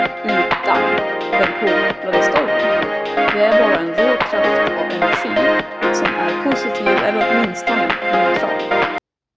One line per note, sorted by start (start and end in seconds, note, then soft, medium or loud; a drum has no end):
0.00 0.71 F3 medium
0.00 0.72 G#3 medium
0.00 0.72 C4 medium
0.00 0.72 G#4 medium
0.05 kick loud
0.05 closed hi-hat loud
0.05 tambourine soft
0.17 closed hi-hat soft
0.17 tambourine soft
0.28 0.61 F1 loud
0.28 0.42 G#3 medium
0.28 0.42 C4 medium
0.28 0.42 F4 medium
0.28 0.42 C5 medium
0.28 0.42 F5 loud
0.28 open hi-hat loud
0.28 tambourine medium
0.40 closed hi-hat soft
0.40 tambourine soft
0.52 kick loud
0.52 clap loud
0.52 closed hi-hat loud
0.52 tambourine soft
0.63 0.95 F2 loud
0.63 0.95 G#3 medium
0.63 0.95 C4 medium
0.63 0.95 F4 medium
0.63 0.95 C5 medium
0.63 0.95 F5 medium
0.63 closed hi-hat soft
0.63 tambourine soft
0.74 0.95 F3 medium
0.74 0.95 G#3 medium
0.74 0.95 C4 medium
0.74 0.95 G#4 medium
0.74 open hi-hat loud
0.74 tambourine medium
0.86 closed hi-hat soft
0.86 tambourine soft
0.96 1.30 D#1 loud
0.96 2.10 F3 medium
0.96 1.11 G3 medium
0.96 2.10 A#3 medium
0.96 1.11 D#4 medium
0.96 2.11 D#4 medium
0.96 1.11 F4 medium
0.96 2.11 G4 medium
0.96 1.11 A#4 medium
0.96 1.11 D#5 medium
0.96 kick loud
0.96 closed hi-hat loud
0.96 tambourine soft
1.09 closed hi-hat soft
1.09 tambourine soft
1.21 open hi-hat loud
1.21 tambourine medium
1.32 1.65 D#1 loud
1.32 1.64 G3 loud
1.32 1.64 D#4 medium
1.32 1.64 F4 medium
1.32 1.64 A#4 medium
1.32 1.64 F5 loud
1.32 closed hi-hat soft
1.32 tambourine soft
1.44 kick loud
1.44 clap loud
1.44 closed hi-hat medium
1.44 tambourine soft
1.55 closed hi-hat soft
1.55 tambourine soft
1.67 1.87 D#1 medium
1.67 1.89 G3 loud
1.67 1.89 D#4 medium
1.67 1.89 F4 medium
1.67 1.89 A#4 medium
1.67 1.89 D#5 loud
1.67 open hi-hat loud
1.67 tambourine medium
1.79 tambourine soft
1.90 kick loud
1.90 closed hi-hat loud
1.90 tambourine soft
2.02 closed hi-hat soft
2.02 tambourine soft
2.12 2.46 D#1 loud
2.12 2.79 F3 loud
2.12 2.27 G3 medium
2.12 2.79 A#3 medium
2.12 2.27 D#4 medium
2.12 2.80 D#4 medium
2.12 2.27 F4 medium
2.12 2.80 G4 loud
2.12 2.27 A#4 medium
2.12 2.27 D#5 loud
2.12 open hi-hat loud
2.12 tambourine medium
2.25 closed hi-hat soft
2.25 tambourine soft
2.36 kick loud
2.36 clap loud
2.36 closed hi-hat loud
2.36 tambourine soft
2.48 2.80 D#2 loud
2.48 2.80 G3 medium
2.48 2.80 D#4 medium
2.48 2.80 F4 medium
2.48 2.80 A#4 medium
2.48 2.80 D#5 medium
2.48 closed hi-hat soft
2.48 tambourine soft
2.59 open hi-hat loud
2.59 tambourine medium
2.71 closed hi-hat soft
2.71 tambourine soft
2.81 3.15 C#2 loud
2.81 4.41 D#3 medium
2.81 4.41 G#3 medium
2.81 2.96 G#3 medium
2.81 2.96 C#4 medium
2.81 4.41 C#4 medium
2.81 2.96 D#4 medium
2.81 4.42 G#4 medium
2.81 2.96 C#5 medium
2.81 2.96 D#5 medium
2.81 kick loud
2.81 closed hi-hat medium
2.81 tambourine soft
2.94 closed hi-hat soft
2.94 tambourine soft
3.05 open hi-hat loud
3.05 tambourine medium
3.17 3.49 C#2 loud
3.17 3.49 G#3 loud
3.17 3.49 C#4 medium
3.17 3.49 D#4 medium
3.17 3.49 C#5 medium
3.17 3.49 F5 loud
3.17 closed hi-hat soft
3.17 tambourine soft
3.29 kick loud
3.29 clap loud
3.29 closed hi-hat medium
3.29 tambourine soft
3.40 closed hi-hat soft
3.40 tambourine soft
3.52 3.71 C#2 loud
3.52 3.74 G#3 loud
3.52 3.74 C#4 medium
3.52 3.74 D#4 medium
3.52 3.74 C#5 medium
3.52 3.73 D#5 loud
3.52 3.74 D#5 loud
3.52 open hi-hat loud
3.52 tambourine medium
3.63 closed hi-hat soft
3.63 tambourine soft
3.75 kick loud
3.75 closed hi-hat medium
3.75 tambourine soft
3.86 closed hi-hat soft
3.86 tambourine soft
3.98 4.30 C#2 loud
3.98 4.12 G#3 medium
3.98 4.12 C#4 medium
3.98 4.12 D#4 medium
3.98 4.12 C#5 medium
3.98 4.11 D#5 loud
3.98 4.12 D#5 loud
3.98 open hi-hat loud
3.98 tambourine medium
4.09 closed hi-hat soft
4.09 tambourine soft
4.21 kick loud
4.21 clap loud
4.21 closed hi-hat medium
4.21 tambourine soft
4.32 4.65 C#2 medium
4.32 4.64 G#3 medium
4.32 4.64 C#4 medium
4.32 4.64 D#4 medium
4.32 4.64 C#5 medium
4.32 4.64 D#5 medium
4.32 closed hi-hat soft
4.32 tambourine soft
4.43 4.64 G#2 medium
4.43 4.64 D#3 medium
4.43 4.64 G#3 medium
4.43 4.64 C#4 medium
4.43 4.65 G#4 loud
4.43 open hi-hat loud
4.43 tambourine medium
4.56 closed hi-hat soft
4.56 tambourine soft
4.66 4.99 G#1 loud
4.66 5.79 G#2 medium
4.66 5.79 D#3 medium
4.66 4.81 G#3 medium
4.66 5.80 G#3 medium
4.66 5.80 C4 medium
4.66 4.81 D#4 medium
4.66 4.81 F4 medium
4.66 5.80 F4 medium
4.66 4.81 C5 medium
4.66 4.81 D#5 medium
4.66 kick loud
4.66 closed hi-hat medium
4.66 tambourine soft
4.79 closed hi-hat soft
4.79 tambourine soft
4.90 open hi-hat loud
4.90 tambourine medium
5.02 5.34 G#1 loud
5.02 5.34 G#3 loud
5.02 5.33 D#4 medium
5.02 5.33 F4 medium
5.02 5.33 C5 medium
5.02 5.33 F5 loud
5.02 5.34 F5 loud
5.02 closed hi-hat soft
5.02 tambourine soft
5.13 kick loud
5.13 clap loud
5.13 closed hi-hat medium
5.13 tambourine soft
5.25 closed hi-hat soft
5.25 tambourine soft
5.36 5.56 G#1 loud
5.36 5.58 G#3 loud
5.36 5.58 D#4 medium
5.36 5.58 F4 medium
5.36 5.58 C5 medium
5.36 5.58 D#5 loud
5.36 open hi-hat loud
5.36 tambourine medium
5.48 closed hi-hat soft
5.48 tambourine soft
5.59 kick loud
5.59 closed hi-hat medium
5.59 tambourine soft
5.71 closed hi-hat soft
5.71 tambourine soft
5.81 6.48 G#2 loud
5.81 6.49 D#3 medium
5.81 6.49 G#3 medium
5.81 6.49 C4 medium
5.81 6.49 F4 loud
5.81 open hi-hat loud
5.81 tambourine medium
5.94 closed hi-hat soft
5.94 tambourine soft
6.05 6.25 G#1 medium
6.05 6.27 G#3 medium
6.05 6.27 D#4 medium
6.05 6.27 F4 medium
6.05 6.27 C5 medium
6.05 6.27 G#5 medium
6.05 kick loud
6.05 clap loud
6.05 closed hi-hat medium
6.05 tambourine soft
6.17 closed hi-hat soft
6.17 tambourine soft
6.28 open hi-hat loud
6.28 tambourine medium
6.40 closed hi-hat soft
6.40 tambourine soft
6.50 6.84 F1 loud
6.50 8.10 F3 medium
6.50 8.10 G#3 medium
6.50 6.65 G#3 medium
6.50 6.65 C4 medium
6.50 8.11 C4 medium
6.50 6.65 F4 medium
6.50 8.11 G#4 medium
6.50 6.65 C5 medium
6.50 6.65 F5 medium
6.50 kick loud
6.50 closed hi-hat medium
6.50 ride medium
6.50 tambourine soft
6.63 closed hi-hat soft
6.63 tambourine soft
6.75 open hi-hat loud
6.75 tambourine medium
6.86 7.19 F1 loud
6.86 7.18 G#3 medium
6.86 7.18 C4 medium
6.86 7.18 F4 medium
6.86 7.18 C5 medium
6.86 7.18 G5 loud
6.86 closed hi-hat soft
6.86 tambourine soft
6.98 kick loud
6.98 clap loud
6.98 closed hi-hat medium
6.98 ride medium
7.09 closed hi-hat soft
7.09 tambourine soft
7.21 7.40 F1 loud
7.21 7.43 G#3 loud
7.21 7.43 C4 medium
7.21 7.43 F4 medium
7.21 7.43 C5 medium
7.21 7.43 F5 loud
7.21 open hi-hat loud
7.21 tambourine medium
7.32 closed hi-hat soft
7.32 tambourine soft
7.44 kick loud
7.44 closed hi-hat medium
7.44 ride medium
7.44 tambourine soft
7.56 closed hi-hat soft
7.56 tambourine soft
7.67 7.99 F1 loud
7.67 7.81 G#3 medium
7.67 7.81 C4 medium
7.67 7.81 F4 medium
7.67 7.81 C5 medium
7.67 7.81 F5 loud
7.67 open hi-hat loud
7.67 tambourine medium
7.79 closed hi-hat soft
7.79 tambourine soft
7.90 kick loud
7.90 clap loud
7.90 closed hi-hat medium
7.90 ride medium
7.90 tambourine soft
8.02 8.34 F1 medium
8.02 8.33 G#3 medium
8.02 8.34 C4 medium
8.02 8.33 F4 medium
8.02 8.33 C5 medium
8.02 8.33 F5 medium
8.02 closed hi-hat soft
8.02 tambourine soft
8.13 8.33 F3 medium
8.13 8.33 G#3 medium
8.13 8.34 C4 medium
8.13 8.34 G#4 loud
8.13 open hi-hat loud
8.13 tambourine medium
8.25 closed hi-hat soft
8.25 tambourine soft
8.35 8.69 D#1 loud
8.35 8.98 F3 medium
8.35 8.50 G3 medium
8.35 8.98 A#3 medium
8.35 8.50 D#4 medium
8.35 8.98 D#4 medium
8.35 8.50 F4 medium
8.35 8.98 G4 medium
8.35 8.50 A#4 medium
8.35 8.50 D#5 medium
8.35 kick loud
8.35 closed hi-hat medium
8.35 ride medium
8.35 tambourine soft
8.48 closed hi-hat soft
8.48 tambourine soft
8.59 open hi-hat loud
8.59 tambourine medium
8.71 8.98 D#1 loud
8.71 8.98 G3 loud
8.71 8.98 D#4 medium
8.71 8.98 F4 medium
8.71 8.98 A#4 medium
8.71 8.98 F5 loud
8.71 tambourine soft
8.82 kick loud
8.82 clap loud
8.82 closed hi-hat medium
8.82 ride medium
8.82 tambourine soft
8.94 closed hi-hat soft
8.94 tambourine soft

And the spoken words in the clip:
utan den påkopplade storyn, det är bara en rå kraft av energi som är positiv eller åtminstone neutral.